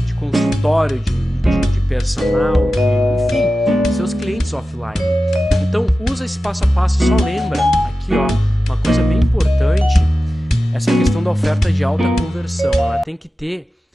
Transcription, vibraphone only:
2.21 B4
2.77 D#5
3.32 D5
5.00 C#5
5.36 D#5
7.22 F#5
7.59 G#5
9.45 D#5
9.81 F#5
12.59 C#5
12.78 F5

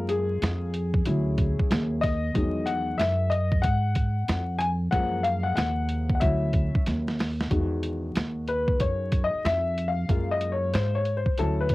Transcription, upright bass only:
Already playing: F#2
0.42 F2
1.07 D2
1.60 muted upright bass stroke
1.70 D#2
2.35 E2
2.99 F#2
3.64 G#2
4.28 F2
4.93 F#2
5.57 D#2
6.22 D2
6.75 muted upright bass stroke
6.87 D#2
7.51 E2
8.16 D#2
8.81 F#2
9.34 muted upright bass stroke
9.45 F2
10.09 F#2
10.74 G#2
11.26 muted upright bass stroke
11.39 D2

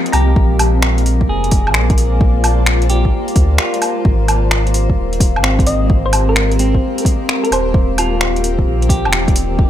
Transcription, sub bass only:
0.13 C2
0.36 A#1
1.29 F1
1.68 A#1
3.36 D2
4.05 G#1
4.98 D#1
5.36 G#1
7.51 D#1
7.74 D#1
8.66 A#1
9.05 D#1

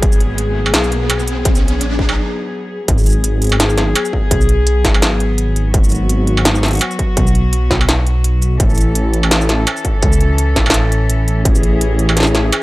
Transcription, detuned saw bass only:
0.02 G#1
0.74 B1
1.81 A1
2.88 G#1
4.31 B1
4.85 G#1
5.74 G#1
7.17 B1
7.71 B1
8.60 A1
10.03 C#2
10.56 A1
11.45 A1

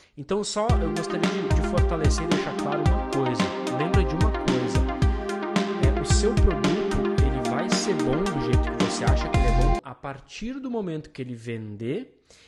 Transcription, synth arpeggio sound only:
0.69 G4
0.96 F4
1.10 D#4
1.23 F4
1.50 D#4
1.64 F4
1.77 G4
2.05 D#4
2.18 F4
2.31 F4
2.59 D#4
2.72 F4
2.86 G4
3.13 F4
3.26 D#4
3.40 F4
3.67 D#4
3.80 F4
3.94 G4
4.21 D#4
4.34 F4
4.48 F4
4.75 D#4
4.89 F4
5.02 G4
5.29 F4
5.43 D#4
5.56 F4
5.83 D#4
5.97 F4
6.10 G4
6.37 D#4
6.51 F4
6.64 F4
6.91 D#4
7.05 F4
7.18 G4
7.45 F4
7.59 D#4
7.72 F4
7.99 D#4
8.13 F4
8.26 G4
8.53 D#4
8.67 F4
8.80 F4
9.07 D#4
9.21 F4

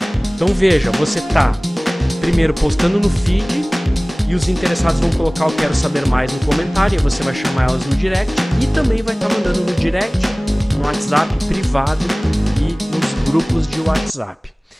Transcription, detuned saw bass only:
0.14 D#1
1.31 G#1
1.40 F1
2.00 C2
2.33 F1
3.03 F1
3.26 F1
3.86 C2
4.79 C2
4.89 F1
5.12 F1
5.73 C2
6.05 F1
6.76 F1
6.99 F1
7.58 C2
8.51 C2
8.62 G#1
8.85 G#1
9.45 D#1
9.78 G#1
10.47 G#1
10.71 G#1
11.30 D#1
12.24 D#2
12.34 G#1
12.57 G#1
13.16 D#1
13.49 G#1

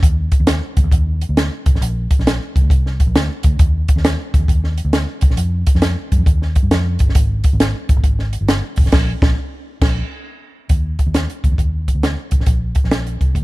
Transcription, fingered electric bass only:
0.03 D#2
0.40 D#2
0.77 D2
0.84 D#2
0.92 D#2
1.29 D2
1.66 C2
1.74 A1
1.81 A#1
2.19 A#1
2.56 C2
2.62 D2
2.70 C2
3.07 A#1
3.15 D2
3.44 D2
3.60 D#2
3.96 D#2
4.34 D2
4.40 D#2
4.48 D#2
4.85 D2
5.22 C2
5.29 A#1
5.37 F2
5.75 F2
6.12 G2
6.18 F2
6.27 D#2
6.63 G2
6.71 F2
7.00 G1
7.15 G#1
7.53 G#1
7.89 G1
7.96 G#1
8.04 G#1
8.41 G1
8.77 F1
8.85 A1
8.92 A#1
9.22 A#1
9.82 A#1
10.70 D#2
11.07 D#2
11.44 D2
11.52 D#2
11.58 D#2
11.95 D2
12.32 C2
12.39 A1
12.47 A#1
12.84 A#1
13.21 C2
13.35 D2

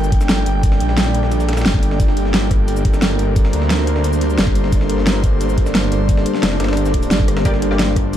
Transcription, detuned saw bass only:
Already playing: G1
0.12 G1
0.46 G1
0.80 A#1
1.66 G1
2.00 G1
2.85 G1
3.19 G1
3.53 D2
4.38 G1
4.72 G1
5.58 G1
5.92 G1
6.43 F1
6.60 G1
7.11 G1
7.45 G1

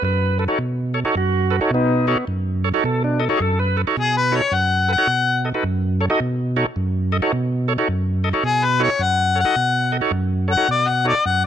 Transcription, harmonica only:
4.00 G#4
4.17 B4
4.36 C#5
4.54 F#5
4.92 F#5
8.46 G#4
8.65 B4
8.83 C#5
9.02 F#5
9.40 F#5
10.52 F#5
10.71 D5
10.89 F#5
11.08 D5
11.26 F#5

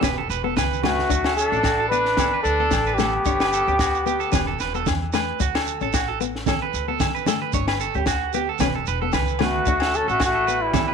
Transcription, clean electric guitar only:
0.04 B4
0.18 A4
0.30 B4
0.44 A4
0.57 B4
0.83 B4
1.10 F#4
1.26 A4
1.53 A4
1.65 F#4
1.80 A4
1.92 B4
2.19 A4
2.34 B4
2.60 A4
2.87 B4
3.00 A4
3.26 C#5
3.41 B4
3.54 A4
3.68 G4
3.80 F#4
4.07 G4
4.20 A4
4.32 B4
4.47 A4
4.61 B4
4.75 A4
5.14 B4
5.41 F#4
5.55 A4
5.83 A4
5.95 F#4
6.08 A4
6.21 muted clean electric guitar stroke
6.48 A4
6.62 B4
6.88 A4
7.15 B4
7.28 A4
7.42 B4
7.54 C#5
7.68 B4
7.81 A4
7.95 G4
8.07 F#4
8.35 G4
8.49 A4
8.61 B4
8.75 A4
8.88 B4
9.02 A4
9.14 B4
9.41 B4
9.67 F#4
9.82 A4
10.08 A4
10.21 F#4
10.35 A4
10.47 B4
10.74 A4
10.88 B4

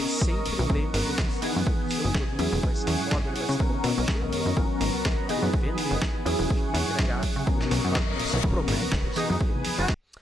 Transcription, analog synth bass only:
0.46 B1
0.59 B1
0.70 G#1
0.94 G#1
1.08 C#2
1.18 C#2
1.56 F#2
2.04 F#1
2.39 E2
2.52 E1
2.87 E2
3.01 G#2
3.12 G#2
3.49 C#3
3.84 B2
3.98 B1
4.22 B1
4.32 F#2
4.46 F#2
4.57 G#1
4.81 G#1
4.94 C#2
5.05 C#2
5.42 F#2
5.91 F#1
6.25 E2
6.39 E1
6.74 E2
6.88 G#2
6.98 G#2
7.36 C#3
7.71 B1
7.85 F#2
8.19 B1
8.33 B1
8.44 G#1
8.68 G#1
8.81 C#2
8.92 C#2
9.30 F#2
9.78 F#1

